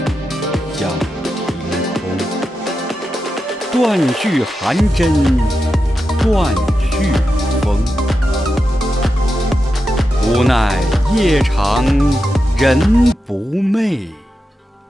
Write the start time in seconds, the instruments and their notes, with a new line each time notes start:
Already playing: analog synth pad C2 C3 D#3 G4 D5, clean electric guitar D#3 G3 C4 D4, riser
0.07 supersaw synth C4 D4 D#4 G4 D5, kick, snare, closed hi-hat, tambourine
0.29 clean electric guitar D#3 G3 C4 D5, open hi-hat, tambourine
0.42 supersaw synth C4 D4 D#4 G4 C5, digital synth lead A#4, closed hi-hat, tambourine
0.54 kick, snare, closed hi-hat, tambourine
0.78 supersaw synth C4 D4 D#4 G4 F5, open hi-hat, tambourine
0.90 closed hi-hat, tambourine
1.00 analog synth pad F2 F3 A3 G4 C5, clean electric guitar F3 G3 A3 C4, supersaw synth A3 C4 F4 G4 C5, kick, snare, closed hi-hat, tambourine
1.25 supersaw synth A3 C4 F4 G4 C5, snare, open hi-hat, tambourine
1.37 closed hi-hat, tambourine
1.48 kick, snare, closed hi-hat, tambourine
1.60 supersaw synth A3 C4 F4 G4 C5
1.71 clean electric guitar F3 G3 A3 C4, digital synth lead D5, snare, open hi-hat, tambourine
1.84 closed hi-hat, tambourine
1.95 clean electric guitar F3 G3 A3 C4, supersaw synth A3 C4 F4 G4 C5, kick, snare, closed hi-hat, tambourine
2.19 supersaw synth A3 C4 F4 G4 C5, snare, open hi-hat, tambourine
2.31 closed hi-hat, tambourine
2.43 kick, snare, closed hi-hat, tambourine
2.55 supersaw synth A3 C4 F4 G4 C5
2.66 clean electric guitar F3 G3 A3 C4, digital synth lead D5, snare, open hi-hat, tambourine
2.78 closed hi-hat, tambourine
2.89 analog synth pad G2 D3 D5, clean electric guitar F3 G3 A3 C4, supersaw synth A3 C4 F4 G4 C5, digital synth lead D5, kick, snare, closed hi-hat, tambourine
3.02 snare, closed hi-hat
3.14 supersaw synth A3 C4 F4 G4 C5, snare, open hi-hat, tambourine
3.26 snare, closed hi-hat, tambourine
3.36 clean electric guitar F3 G3 A3 C4, supersaw synth A3 C4 F4 G4 C5, digital synth lead D5, kick, snare, closed hi-hat, tambourine
3.49 snare
3.61 supersaw synth A3 C4 F4 G4 C5, snare, open hi-hat, tambourine
3.73 snare, closed hi-hat, tambourine
3.83 clean electric guitar F3 G3 A3 C4, supersaw synth A3 C4 F4 G4 C5, digital synth lead D5, kick, snare, closed hi-hat, tambourine, reverse cymbal
3.91 snare
3.97 snare, closed hi-hat
4.02 snare
4.07 clean electric guitar F3 G3 A3 C4, supersaw synth A3 C4 F4 G4 C5, digital synth lead D5, snare, open hi-hat, tambourine
4.14 snare
4.20 snare, closed hi-hat, tambourine
4.26 snare
4.32 snare
4.48 snare
4.63 snare
4.79 sub bass D#2, analog synth pad D#3 A#3 G4, supersaw synth D#4 G4 A#4, synth pluck A#5, kick, closed hi-hat, tambourine, crash, sub drop
4.91 closed hi-hat
5.03 sub bass D#2, supersaw synth D#4 G4 A#4, synth pluck A#5, open hi-hat, tambourine
5.15 closed hi-hat, tambourine
5.26 kick, clap, closed hi-hat, tambourine
5.38 sub bass D#2, supersaw synth D#4 G4 A#4, synth pluck A#5
5.50 open hi-hat, tambourine
5.62 closed hi-hat, tambourine
5.74 sub bass D#2, supersaw synth D#4 G4 A#4, synth pluck A#5, kick, closed hi-hat, tambourine
5.85 closed hi-hat
5.97 clap, open hi-hat, tambourine
6.09 sub bass D#2, supersaw synth D#4 G4 A#4, synth pluck A#5, closed hi-hat, tambourine
6.21 kick, clap, closed hi-hat, tambourine
6.33 sub bass D#2, supersaw synth D#4 G4 D#5, synth pluck D#6
6.45 open hi-hat, tambourine
6.56 sub bass C2, supersaw synth D#4 G4 C5, synth pluck C6, closed hi-hat, tambourine
6.68 sub bass C2, analog synth pad C3 C4 D5, supersaw synth C4 D4 D#4 G4 D5, synth pluck D6, kick, closed hi-hat, tambourine
6.80 closed hi-hat
6.92 sub bass C2, supersaw synth C4 D4 D#4 G4 D5, synth pluck D6, open hi-hat, tambourine
7.04 closed hi-hat, tambourine
7.15 kick, clap, closed hi-hat, tambourine
7.27 sub bass C2, supersaw synth C4 D4 D#4 G4 D5, synth pluck D6
7.39 open hi-hat, tambourine
7.51 closed hi-hat, tambourine
7.63 sub bass C2, supersaw synth C4 D4 D#4 G4 D5, synth pluck D6, kick, closed hi-hat, tambourine
7.75 closed hi-hat
7.86 open hi-hat, tambourine
7.98 sub bass C2, supersaw synth C4 D4 D#4 G4 C5, synth pluck C6, closed hi-hat, tambourine
8.10 kick, clap, closed hi-hat, tambourine
8.22 sub bass C2, supersaw synth C4 D4 D#4 G4 F5, synth pluck F6
8.34 open hi-hat, tambourine
8.45 sub bass C2, supersaw synth C4 D4 D#4 G4 D#5, synth pluck D#6, closed hi-hat, tambourine
8.57 sub bass F1, supersaw synth A3 C4 F4 G4 C5, analog synth pad A3 F4, synth pluck C6, kick, closed hi-hat, tambourine
8.69 closed hi-hat
8.81 sub bass F1, supersaw synth A3 C4 F4 G4 C5, synth pluck C6, open hi-hat, tambourine
8.93 closed hi-hat, tambourine
9.04 kick, clap, closed hi-hat, tambourine
9.16 sub bass F1, supersaw synth A3 C4 F4 G4 C5, synth pluck C6
9.28 open hi-hat, tambourine
9.40 closed hi-hat, tambourine
9.52 sub bass F1, supersaw synth A3 C4 F4 G4 C5, synth pluck C6, kick, closed hi-hat, tambourine
9.64 closed hi-hat
9.75 clap, open hi-hat, tambourine
9.87 sub bass F1, supersaw synth A3 C4 F4 G4 A4, synth pluck A5, closed hi-hat, tambourine
9.99 kick, clap, closed hi-hat, tambourine
10.11 sub bass F1, supersaw synth A3 C4 F4 G4 D#5, synth pluck D#6
10.23 open hi-hat, tambourine
10.34 sub bass F2, supersaw synth A3 C4 F4 G4 D5, synth pluck D6, closed hi-hat, tambourine
10.46 sub bass G1, analog synth pad A#3 D4, supersaw synth D4 G4 A#4, synth pluck A#5, kick, closed hi-hat, tambourine
10.58 closed hi-hat
10.70 sub bass G1, supersaw synth D4 G4 A#4, synth pluck A#5, open hi-hat, tambourine
10.82 closed hi-hat, tambourine
10.93 kick, clap, closed hi-hat, tambourine
11.05 sub bass G1, supersaw synth D4 G4 A#4, synth pluck A#5
11.17 open hi-hat, tambourine
11.29 closed hi-hat, tambourine
11.41 sub bass G1, supersaw synth D4 G4 A#4, synth pluck A#5, kick, closed hi-hat, tambourine
11.53 closed hi-hat
11.64 open hi-hat, tambourine
11.76 sub bass G1, supersaw synth D4 G4 A4, synth pluck A5, closed hi-hat, tambourine
11.88 kick, clap, closed hi-hat, tambourine
12.00 sub bass G2, supersaw synth D4 G4 D5, synth pluck D6, closed hi-hat
12.12 open hi-hat, tambourine
12.23 sub bass G2, supersaw synth D4 G4 C5, synth pluck C6, closed hi-hat, tambourine
12.35 sub bass D#2, analog synth pad D#3 G4, supersaw synth D#4 G4 A#4, synth pluck A#5, kick, closed hi-hat, tambourine
12.47 closed hi-hat
12.59 sub bass D#2, supersaw synth D#4 G4 A#4, synth pluck A#5, open hi-hat, tambourine
12.71 closed hi-hat, tambourine
12.82 kick, clap, closed hi-hat, tambourine
12.94 sub bass D#2, supersaw synth D#4 G4 A#4, synth pluck A#5
13.06 open hi-hat, tambourine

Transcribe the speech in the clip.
小庭空。断续寒针，断续风。无奈夜长人不寐。